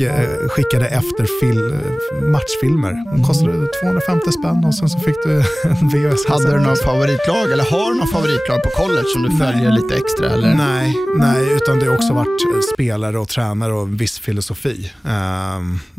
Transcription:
\new Staff \with { instrumentName = "Clarinet" } { \time 12/8 \key d \minor \tempo 4. = 75 d16 a'16 bes'16 c''16 bes'16 c''16 d16 f'16 a'16 g'16 a'16 bes'16 d16 a'16 bes'16 c''16 bes'16 c''16 a'16 f'16 d'16 bes16 g16 f16 | e16 a'16 bes'16 cis''16 bes'16 cis''16 a'16 f'16 d'16 bes16 a16 g16 f16 a'16 bes'16 c''16 bes'16 c''16 f16 d'16 a'16 g'16 a'16 bes'16 | g16 bes'16 c''16 d''16 c''16 d''16 c''16 bes'16 a'16 g'16 f'16 e'16 g16 bes'16 c''16 d''16 c''16 d''16 bes'16 g'16 e'16 d'16 c'16 bes16 | a16 fis'16 g'16 a'16 g'16 a'16 a16 d'16 fis'16 ees'16 fis'16 g'16 bes16 g'16 a'16 bes'16 a'16 bes'16 bes16 d'16 g'16 f'16 g'16 a'16 | }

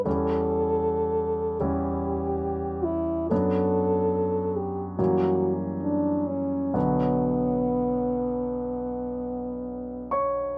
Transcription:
<<
  \new Staff \with { instrumentName = "French horn" } { \time 4/4 \key b \minor \tempo 4 = 70 a'2 g'4. e'8 | a'4. g'8 fis'8 r8 d'8 cis'8 | b2.~ b8 r8 | }
  \new Staff \with { instrumentName = "Grand piano" } { \time 4/4 \key b \minor r1 | r1 | r2. r8 <cis'' cis'''>8 | }
  \new Staff \with { instrumentName = "Grand piano" } { \clef bass \time 4/4 \key b \minor <e, g cis' e'>2 <e, g cis' e'>2 | <fis, fis b d'>2 <fis, e g ais>2 | <b,, d fis b>1 | }
>>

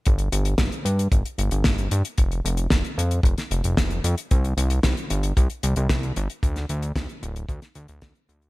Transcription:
<<
  \new Staff \with { instrumentName = "Analog synth bass" } { \clef bass \time 4/4 \key c \major \tempo 4 = 113 g,,8 g,,8 g,,16 r16 g,8 g,,16 r16 g,,16 g,,16 g,,8 g,16 r16 | f,,8 f,,8 f,,16 r16 f,8 f,,16 r16 f,,16 f,,16 f,,8 f,16 r16 | c,8 c,8 c,16 r16 g,,8 c,16 r16 c,16 c,16 c,8 g,,16 r16 | d,8 d,8 d,16 r16 d,,8 d,16 r16 d,16 d,16 d,16 r16 d,8 | }
  \new DrumStaff \with { instrumentName = "Drums" } \drummode { \time 4/4 <hh bd>16 hh16 hh16 hh16 <hh bd sn>16 hh16 hh16 hh16 <hh bd>16 hh16 hh16 hh16 <hh bd sn>16 hh16 hh16 hh16 | <hh bd>16 hh16 hh16 hh16 <hh bd sn>16 hh16 hh16 hh16 <hh bd>16 <hh sn>16 hh16 hh16 <hh bd sn>16 hh16 hh16 hh16 | <hh bd>16 hh16 hh16 hh16 <hh bd sn>16 hh16 hh16 hh16 <hh bd>16 hh16 hh16 hh16 <hh bd sn>16 hh16 hh16 hh16 | <hh bd>16 <hh sn>16 hh16 hh16 <hh bd sn>16 hh16 hh16 hh16 <hh bd>16 <hh sn>16 hh16 hh16 <hh bd sn>16 hh16 hh16 hh16 | }
>>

